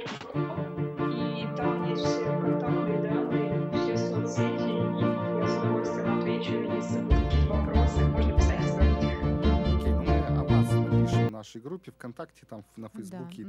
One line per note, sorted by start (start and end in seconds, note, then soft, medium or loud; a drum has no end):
0.34 0.43 D3 soft
0.34 3.69 F3 medium
0.34 3.69 D4 medium
0.34 0.54 D4 soft
0.34 0.54 F4 soft
0.34 3.69 A4 medium
0.34 3.69 D5 medium
0.56 0.64 D3 soft
0.56 0.64 D4 soft
0.56 0.64 F4 soft
0.77 0.85 D3 soft
0.77 0.85 D4 soft
0.77 0.85 F4 soft
0.97 1.06 D3 soft
0.97 1.18 D4 soft
0.97 1.17 F4 soft
1.18 1.28 D3 soft
1.18 1.27 D4 soft
1.18 1.26 F4 soft
1.40 1.49 D3 soft
1.40 1.48 D4 soft
1.40 1.48 F4 soft
1.62 1.70 D3 soft
1.62 1.81 D4 soft
1.62 1.81 F4 soft
1.83 1.91 D3 soft
1.83 1.91 D4 soft
1.83 1.91 F4 soft
2.04 2.12 D3 soft
2.04 2.23 D4 soft
2.04 2.24 F4 soft
2.25 2.33 D3 soft
2.25 2.33 D4 soft
2.25 2.33 F4 soft
2.46 2.54 D3 soft
2.46 2.54 D4 soft
2.46 2.54 F4 soft
2.67 2.75 D3 soft
2.67 2.87 D4 soft
2.67 2.87 F4 soft
2.88 2.96 D3 soft
2.88 2.97 D4 soft
2.88 2.97 F4 soft
3.09 3.17 D3 soft
3.09 3.18 D4 soft
3.09 3.19 F4 soft
3.30 3.38 D3 soft
3.30 3.51 D4 soft
3.30 3.51 F4 soft
3.51 3.59 D3 soft
3.51 3.61 D4 soft
3.51 3.61 F4 soft
3.72 3.80 A#2 soft
3.72 7.07 F3 medium
3.72 3.93 D4 soft
3.72 7.07 D4 medium
3.72 3.93 F4 soft
3.72 7.11 A#4 medium
3.72 7.07 D5 medium
3.94 4.02 A#2 soft
3.94 4.03 D4 soft
3.94 4.03 F4 soft
4.15 4.23 A#2 soft
4.15 4.23 D4 soft
4.15 4.23 F4 soft
4.36 4.45 A#2 medium
4.36 4.56 D4 medium
4.36 4.56 F4 medium
4.58 4.66 A#2 soft
4.58 4.66 D4 soft
4.58 4.66 F4 soft
4.79 4.87 A#2 soft
4.79 4.88 D4 soft
4.79 4.87 F4 soft
5.00 5.08 A#2 medium
5.00 5.20 D4 medium
5.00 5.20 F4 soft
5.21 5.29 A#2 soft
5.21 5.29 D4 soft
5.21 5.29 F4 soft
5.42 5.50 A#2 medium
5.42 5.62 D4 medium
5.42 5.61 F4 medium
5.63 5.71 A#2 soft
5.63 5.71 D4 soft
5.63 5.71 F4 soft
5.84 5.93 A#2 soft
5.84 5.92 D4 soft
5.84 5.92 F4 soft
6.04 6.14 A#2 medium
6.04 6.25 D4 soft
6.04 6.24 F4 medium
6.25 6.34 A#2 soft
6.25 6.34 D4 soft
6.25 6.33 F4 soft
6.47 6.55 A#2 soft
6.47 6.55 D4 soft
6.47 6.55 F4 soft
6.68 6.76 A#2 soft
6.68 6.88 D4 soft
6.68 6.88 F4 soft
6.90 6.98 A#2 soft
6.90 6.98 D4 soft
6.90 6.98 F4 soft
7.11 7.24 D2 medium
7.11 7.19 D2 soft
7.11 7.19 D3 soft
7.11 10.45 F3 medium
7.11 7.31 A3 soft
7.11 10.45 D4 medium
7.11 7.31 F4 medium
7.11 10.45 A4 medium
7.11 10.45 D5 medium
7.11 taiko soft
7.32 7.45 D2 soft
7.32 7.41 D3 soft
7.32 7.40 A3 soft
7.32 7.40 F4 soft
7.32 7.40 D5 soft
7.53 7.66 D2 soft
7.53 7.62 D2 soft
7.53 7.61 D3 soft
7.53 7.62 A3 soft
7.53 7.62 D4 soft
7.53 7.61 A4 soft
7.74 7.87 D2 medium
7.74 7.82 D3 soft
7.74 7.94 A3 soft
7.74 7.94 F4 soft
7.96 8.04 D2 soft
7.96 8.08 D2 soft
7.96 8.04 D3 soft
7.96 8.04 A3 soft
7.96 8.04 F4 soft
7.96 8.04 D5 soft
8.17 8.30 D2 soft
8.17 8.25 D3 soft
8.17 8.25 A3 soft
8.17 8.25 D4 soft
8.17 8.25 A4 soft
8.38 8.50 D2 medium
8.38 8.46 D2 soft
8.38 8.46 D3 soft
8.38 8.58 A3 soft
8.38 8.57 F4 soft
8.38 taiko soft
8.58 8.72 D3 soft
8.58 8.68 D3 soft
8.58 8.67 A3 soft
8.58 8.67 F4 soft
8.58 8.66 D5 soft
8.80 8.93 D2 medium
8.80 8.89 D2 soft
8.80 8.89 D3 soft
8.80 9.00 A3 soft
8.80 9.00 F4 soft
9.01 9.14 D2 soft
9.01 9.09 D3 soft
9.01 9.09 A3 soft
9.01 9.09 F4 soft
9.01 9.10 D5 soft
9.23 9.31 D2 soft
9.23 9.35 D2 soft
9.23 9.31 D3 soft
9.23 9.31 A3 soft
9.23 9.31 D4 soft
9.23 9.31 A4 soft
9.43 9.57 D2 medium
9.43 9.52 D3 soft
9.43 9.63 A3 soft
9.43 9.63 F4 soft
9.65 9.78 D2 soft
9.65 9.74 D2 soft
9.65 9.73 D3 soft
9.65 9.73 A3 soft
9.65 9.73 F4 soft
9.65 9.73 D5 soft
9.86 9.99 D2 soft
10.06 10.20 D2 medium
10.06 10.16 D2 medium
10.06 10.15 D3 soft
10.06 10.27 A3 soft
10.06 10.26 F4 soft
10.29 10.41 D2 soft
10.48 10.59 A#1 medium
10.48 10.57 A#2 soft
10.48 10.62 A#2 medium
10.48 11.29 F3 medium
10.48 10.69 A#3 soft
10.48 11.29 D4 medium
10.48 10.69 F4 medium
10.48 11.29 A#4 medium
10.48 11.29 F5 medium
10.69 10.83 A#2 soft
10.69 10.79 A#2 soft
10.69 10.79 A#3 soft
10.69 10.79 F4 soft
10.69 10.77 D5 soft
10.91 11.00 A#1 soft
10.91 10.99 A#2 soft
10.91 11.04 A#2 medium
10.91 11.01 A#3 soft
10.91 11.00 D4 soft
10.91 10.99 A#4 soft
11.12 11.25 A#2 medium
11.12 11.21 A#2 medium
11.12 11.29 A#3 medium
11.12 11.29 F4 soft